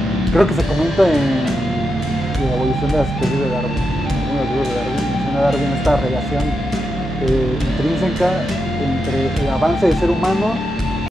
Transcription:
Already playing: fingered electric bass B1, distorted electric guitar D2 A2 D3 A3 F4
0.27 kick, crash
0.59 fingered electric bass D1, distorted electric guitar D2 A2 D3, lead electric guitar D5, kick, crash
1.14 fingered electric bass G1, ride
1.45 fingered electric bass F1, lead electric guitar F5, snare, ride
2.02 ride
2.32 fingered electric bass C2, lead electric guitar G5, kick, ride
2.89 kick, ride
3.19 fingered electric bass D1, lead electric guitar A5, ride
3.23 snare
3.77 fingered electric bass F1, distorted electric guitar D2 A2 D3, kick, ride
4.07 fingered electric bass A1, distorted electric guitar D2, lead electric guitar G5, kick, ride
4.11 distorted electric guitar A2 D3
4.65 ride
4.96 fingered electric bass B1, snare, ride
5.50 lead electric guitar F5, ride
5.85 fingered electric bass C2, kick, ride
6.40 kick, ride
6.72 fingered electric bass A1, snare, ride
7.28 distorted electric guitar D2 A2 D3, kick, ride
7.60 fingered electric bass D1, distorted electric guitar D2 A2 D3, lead electric guitar D5, kick, ride
8.16 fingered electric bass G1, ride
8.48 fingered electric bass F1, lead electric guitar F5, snare, ride
9.04 ride
9.36 fingered electric bass C2, lead electric guitar G5, kick, ride
9.91 kick, ride
9.98 lead electric guitar A5
10.24 fingered electric bass D1, snare, ride
10.57 lead electric guitar A5
10.79 fingered electric bass F1, distorted electric guitar D2 A2 D3, kick, ride

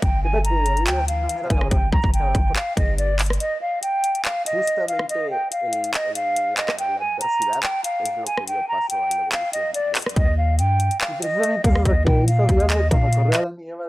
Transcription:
0.02 808-style bass G1, flute G5, kick, closed hi-hat
0.24 flute G#5
0.44 flute A#5, closed hi-hat
0.66 closed hi-hat
0.77 closed hi-hat
0.87 808-style bass D2, flute G5, clap, closed hi-hat
1.08 flute F5, closed hi-hat
1.29 closed hi-hat
1.50 808-style bass G1, flute G#5, kick, closed hi-hat
1.61 cross-stick
1.71 808-style bass G1, flute G5, kick, closed hi-hat
1.92 808-style bass A#1, flute A#5, kick
2.04 808-style bass G1, kick
2.14 flute G5, closed hi-hat
2.35 808-style bass G1, kick, closed hi-hat
2.56 flute F5, clap, closed hi-hat
2.77 808-style bass G1, flute D#5, kick, closed hi-hat
2.98 flute D5, closed hi-hat
3.19 clap, closed hi-hat, open hi-hat
3.26 closed hi-hat
3.30 cross-stick, closed hi-hat
3.40 flute D#5, closed hi-hat
3.61 flute F5
3.82 flute G5, closed hi-hat
4.04 closed hi-hat
4.15 closed hi-hat
4.25 flute F5, clap, closed hi-hat
4.46 flute D#5, closed hi-hat
4.67 closed hi-hat
4.88 flute F5, closed hi-hat
4.99 cross-stick
5.09 flute D#5, closed hi-hat
5.31 flute G5
5.52 flute F5, closed hi-hat
5.73 closed hi-hat
5.84 closed hi-hat
5.94 flute D#5, clap, closed hi-hat
6.15 flute F5, closed hi-hat
6.36 closed hi-hat
6.57 flute D#5, clap, closed hi-hat
6.68 cross-stick, clap
6.79 flute G5, closed hi-hat
7.00 flute G#5
7.20 flute A#5, closed hi-hat
7.42 closed hi-hat
7.53 closed hi-hat
7.63 flute G5, clap, closed hi-hat
7.84 flute F5, closed hi-hat
8.05 closed hi-hat
8.26 flute G#5, closed hi-hat
8.37 cross-stick
8.47 flute G5, closed hi-hat
8.69 flute A#5
8.90 flute G5, closed hi-hat
9.11 closed hi-hat
9.32 flute F5, clap, closed hi-hat
9.53 flute D#5, closed hi-hat
9.74 flute D5, closed hi-hat
9.95 clap, closed hi-hat, open hi-hat
10.02 closed hi-hat
10.06 cross-stick, closed hi-hat
10.16 808-style bass D#2, flute D#5, kick, closed hi-hat
10.38 flute F5
10.59 808-style bass G2, flute G5, closed hi-hat
10.80 closed hi-hat
10.91 closed hi-hat
11.01 flute F5, clap, closed hi-hat
11.22 flute D#5, closed hi-hat
11.43 closed hi-hat
11.64 808-style bass D#2, flute F5, kick, closed hi-hat
11.75 cross-stick
11.85 808-style bass D#2, flute D#5, kick, closed hi-hat
12.07 808-style bass A#2, flute G5, kick
12.28 flute F5, closed hi-hat
12.49 808-style bass D#2, kick, closed hi-hat
12.60 closed hi-hat
12.70 flute D#5, clap, closed hi-hat
12.91 808-style bass A#2, flute F5, kick, closed hi-hat
13.13 closed hi-hat
13.33 flute D#5, clap, closed hi-hat

